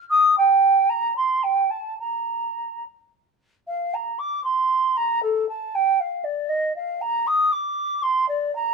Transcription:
0.10 0.35 D#6 medium
0.37 0.91 G5 medium
0.89 1.16 A#5 medium
1.16 1.44 C6 medium
1.43 1.72 G5 medium
1.70 1.99 A5 medium
2.00 2.83 A#5 medium
3.67 3.95 F5 medium
3.94 4.20 A#5 medium
4.18 4.43 D6 medium
4.44 4.98 C6 medium
4.96 5.22 A#5 medium
5.22 5.48 A4 medium
5.49 5.76 A5 medium
5.75 6.01 G5 medium
6.00 6.25 F5 medium
6.24 6.50 D5 medium
6.49 6.74 D#5 medium
6.76 7.02 F5 medium
7.01 7.28 A#5 medium
7.27 7.53 D#6 medium
7.52 8.04 D6 medium
8.02 8.28 C6 medium
8.28 8.54 D5 medium
8.55 8.74 A#5 medium

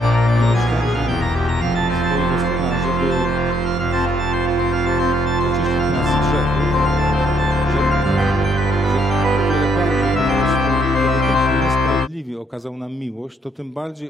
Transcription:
0.00 0.51 A#1 loud
0.00 0.51 A#2 medium
0.00 0.25 A#3 medium
0.00 0.13 D5 medium
0.14 0.26 A#4 medium
0.28 0.40 D5 medium
0.41 0.53 A#5 medium
0.54 1.06 B1 medium
0.54 1.06 B2 medium
0.54 0.66 G#5 loud
0.68 0.80 F5 medium
0.80 0.93 G#4 medium
0.94 1.06 F5 medium
1.07 1.60 E1 medium
1.07 1.60 E2 medium
1.07 1.20 G5 medium
1.21 1.33 A#5 medium
1.34 1.47 G4 medium
1.48 1.60 A#5 medium
1.61 3.74 F1 medium
1.61 3.74 F2 medium
1.61 1.73 F5 medium
1.75 1.87 A5 medium
1.89 2.13 C4 medium
1.89 2.01 F4 medium
2.03 2.15 A5 medium
2.16 2.40 C3 medium
2.16 2.28 C5 medium
2.30 2.42 F4 medium
2.43 2.55 C5 medium
2.56 2.69 F5 medium
2.70 2.95 C3 medium
2.70 2.82 A5 medium
2.83 2.96 C5 medium
2.97 3.22 C4 medium
2.97 3.09 F4 medium
3.11 3.23 A5 medium
3.24 3.49 C3 medium
3.24 3.37 C5 medium
3.37 3.50 F4 medium
3.51 3.63 C5 medium
3.65 3.77 F5 medium
3.79 5.88 F1 medium
3.79 5.88 F2 medium
3.79 3.91 F5 medium
3.92 4.04 C4 medium
3.92 4.04 A5 medium
4.06 4.18 F4 medium
4.19 4.31 A5 medium
4.32 4.45 C5 medium
4.45 4.58 F4 medium
4.58 4.71 C4 medium
4.58 4.71 C5 medium
4.72 4.84 F5 medium
4.86 4.98 C3 medium
4.86 4.98 A5 medium
4.99 5.11 C4 medium
4.99 5.11 C5 medium
5.12 5.24 F4 medium
5.26 5.38 A5 medium
5.40 5.51 C5 medium
5.52 5.64 F4 medium
5.65 5.77 C4 medium
5.65 5.77 C5 medium
5.79 5.90 F5 medium
5.92 8.00 D1 medium
5.92 8.00 D2 medium
5.92 6.04 F5 medium
6.05 6.17 C4 medium
6.05 6.17 A5 medium
6.19 6.31 F4 medium
6.32 6.44 A5 medium
6.45 6.57 C5 medium
6.59 6.70 F4 medium
6.73 6.84 C4 medium
6.73 6.84 C5 medium
6.85 6.97 F5 medium
6.97 7.10 A2 medium
6.97 7.10 A5 medium
7.12 7.24 C4 medium
7.12 7.24 C5 medium
7.25 7.36 F4 medium
7.38 7.50 A5 medium
7.50 7.63 C5 medium
7.64 7.76 F4 medium
7.78 7.90 C4 medium
7.78 7.89 C5 medium
7.91 8.02 F5 medium
8.04 10.12 G1 medium
8.04 10.12 G2 medium
8.04 8.16 F5 medium
8.17 8.29 B3 medium
8.17 8.29 G5 loud
8.30 8.42 F4 medium
8.44 8.56 G5 medium
8.57 8.69 B4 medium
8.70 8.82 F4 medium
8.83 8.95 B3 medium
8.83 8.95 B4 medium
8.97 9.09 F5 medium
9.10 9.22 D3 medium
9.10 9.22 G5 medium
9.24 9.36 B3 medium
9.24 9.35 B4 medium
9.37 9.49 F4 medium
9.49 9.61 G5 medium
9.62 9.74 B4 medium
9.75 9.87 F4 medium
9.89 10.01 B3 medium
9.89 10.01 B4 medium
10.02 10.14 F5 medium
10.15 12.08 C2 loud
10.15 12.08 C3 medium
10.15 10.27 E5 medium
10.28 10.40 C4 medium
10.28 10.40 G5 loud
10.42 10.53 E4 medium
10.54 10.66 G5 medium
10.69 10.80 C5 medium
10.81 10.93 E4 medium
10.95 11.06 C4 medium
10.95 11.06 C5 medium
11.07 11.19 E5 medium
11.21 11.33 G3 medium
11.21 11.33 G5 medium
11.34 11.46 C4 medium
11.34 11.46 C5 medium
11.47 11.59 E4 medium
11.61 11.72 G5 medium
11.74 11.85 C5 medium
11.87 11.98 E4 medium
12.01 12.08 C4 medium
12.01 12.08 C5 medium

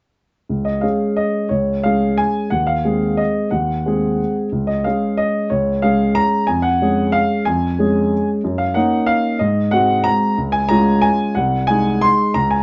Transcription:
0.49 0.82 C#2 soft
0.65 0.82 D#5 medium
0.81 1.47 G#3 soft
0.81 1.47 C#4 soft
0.81 1.47 G#4 soft
0.81 1.16 F5 medium
1.16 1.50 D#5 medium
1.49 1.83 C#2 soft
1.49 1.83 C#5 medium
1.83 2.48 G#3 soft
1.83 2.49 C#4 soft
1.83 2.49 G#4 soft
1.83 2.18 F5 medium
2.17 2.52 G#5 medium
2.50 2.84 D#2 soft
2.50 2.67 F#5 medium
2.67 3.18 F5 medium
2.85 3.49 G#3 soft
2.85 3.49 C4 soft
2.85 3.49 G#4 soft
3.17 3.52 D#5 medium
3.51 3.84 D#2 soft
3.51 4.35 F#5 medium
3.86 4.48 G#3 soft
3.86 4.48 C4 soft
3.86 4.49 G#4 soft
4.52 4.84 C#2 soft
4.67 4.84 D#5 medium
4.84 5.47 G#3 soft
4.84 5.48 C#4 soft
4.84 5.48 G#4 soft
4.84 5.18 F5 medium
5.17 5.50 D#5 medium
5.50 5.82 C#2 soft
5.50 5.83 C#5 medium
5.82 6.44 G#3 soft
5.82 6.45 C#4 soft
5.82 6.45 G#4 soft
5.82 6.16 F5 medium
6.15 6.48 A#5 medium
6.47 6.79 F2 soft
6.47 6.63 G#5 medium
6.62 7.13 F#5 medium
6.82 7.43 G#3 soft
6.82 7.43 C#4 soft
6.82 7.43 G#4 soft
7.12 7.46 F5 medium
7.45 7.78 F2 soft
7.45 8.27 G#5 medium
7.79 8.40 G#3 soft
7.79 8.40 C#4 soft
7.79 8.40 G#4 soft
8.44 8.75 F#2 soft
8.58 8.75 F5 medium
8.74 9.36 A#3 soft
8.74 9.36 C#4 soft
8.74 9.36 D#4 soft
8.74 9.08 F#5 medium
9.06 9.39 F5 medium
9.39 9.71 G#2 soft
9.39 9.72 D#5 medium
9.71 10.34 G#3 soft
9.71 10.34 C4 soft
9.71 10.35 F#4 soft
9.71 10.05 F#5 medium
10.04 10.37 A#5 medium
10.38 10.69 C#2 soft
10.52 10.70 G#5 medium
10.69 11.33 G#3 soft
10.69 11.33 C#4 soft
10.69 11.33 F4 soft
10.69 11.03 A#5 medium
11.01 11.35 G#5 medium
11.35 11.68 C2 soft
11.35 11.68 F#5 medium
11.67 12.32 G#3 soft
11.67 12.32 D#4 soft
11.67 12.32 G#4 soft
11.67 12.02 G#5 medium
12.01 12.35 C6 medium
12.34 12.62 C#2 soft
12.34 12.51 A#5 medium
12.51 12.62 G#5 medium

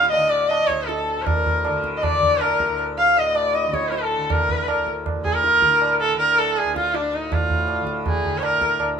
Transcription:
0.00 0.66 D2 medium
0.00 1.17 A2 medium
0.00 0.17 D3 medium
0.00 0.22 F5 medium
0.00 tabla te medium
0.11 0.31 D#5 medium
0.11 tabla tin medium
0.17 1.68 D3 medium
0.22 0.41 D#5 medium
0.30 0.50 D5 medium
0.30 tabla na soft
0.39 0.59 D5 medium
0.49 0.68 D#5 medium
0.49 tabla na medium
0.60 0.99 D#5 medium
0.66 2.67 D2 medium
0.66 0.88 C#5 medium
0.70 tabla ke medium
0.87 1.23 A4 medium
0.87 tabla te medium
0.99 1.34 A4 medium
1.08 tabla te medium
1.17 3.16 A2 medium
1.21 1.83 A#4 medium
1.21 1.27 C#5 medium
1.27 tabla na loud
1.27 tabla ge medium
1.36 1.89 A#4 medium
1.46 tabla ge medium
1.65 2.18 D3 medium
1.65 tabla na medium
1.84 tabla ke soft
1.97 2.04 D#5 medium
2.02 2.42 D5 medium
2.02 tabla na medium
2.02 tabla ge medium
2.12 2.51 D5 medium
2.18 3.66 D3 medium
2.22 tabla ge medium
2.40 2.79 A#4 medium
2.40 tabla na medium
2.49 2.85 A#4 medium
2.60 tabla ke medium
2.67 4.65 D2 medium
2.79 tabla na medium
2.98 3.19 F5 loud
2.98 tabla te medium
3.07 3.27 F5 medium
3.16 5.14 A2 medium
3.16 3.38 D#5 medium
3.16 tabla tin medium
3.26 3.46 D#5 medium
3.35 3.56 D5 medium
3.35 tabla na medium
3.44 3.64 D5 medium
3.55 3.75 D#5 medium
3.55 tabla te medium
3.63 4.16 D3 medium
3.63 4.03 D#5 medium
3.63 tabla te medium
3.74 3.93 C#5 medium
3.74 tabla ke medium
3.83 tabla te medium
3.92 4.32 A4 medium
3.92 tabla te medium
4.01 4.41 A4 medium
4.11 tabla te medium
4.16 5.64 D3 medium
4.30 4.87 A#4 medium
4.30 tabla na medium
4.30 tabla ge medium
4.39 4.92 A#4 medium
4.49 tabla ge medium
4.65 6.63 D2 medium
4.65 tabla na medium
4.87 tabla ke soft
5.06 tabla na medium
5.06 tabla ge medium
5.14 7.13 A2 medium
5.24 5.35 G#4 medium
5.24 tabla ge medium
5.33 5.43 G#4 medium
5.33 5.90 A#4 loud
5.43 5.96 A#4 medium
5.43 tabla te medium
5.54 tabla te medium
5.62 6.14 D3 medium
5.62 tabla ke medium
5.71 tabla te medium
5.82 tabla na medium
6.00 6.18 A4 medium
6.00 tabla te medium
6.14 7.81 D3 soft
6.19 6.40 A#4 medium
6.19 tabla tin medium
6.38 6.59 A4 medium
6.38 tabla na medium
6.57 6.76 G#4 medium
6.57 tabla na medium
6.64 8.77 D2 medium
6.76 6.97 F4 medium
6.76 tabla ke medium
6.94 7.16 D4 medium
6.94 tabla te medium
7.13 7.31 A2 soft
7.13 7.35 D#4 medium
7.13 tabla te medium
7.31 8.99 A2 medium
7.31 7.88 F4 medium
7.31 tabla na medium
7.31 tabla ge medium
7.50 tabla ge medium
7.68 tabla na medium
7.81 8.29 D3 medium
7.87 tabla ke medium
8.06 8.40 G#4 medium
8.06 tabla na medium
8.06 tabla ge medium
8.25 tabla ge medium
8.29 8.99 D3 soft
8.38 8.45 C#5 medium
8.43 8.80 A#4 medium
8.43 tabla na medium
8.62 tabla ke medium
8.77 8.99 D2 medium
8.77 tabla na medium

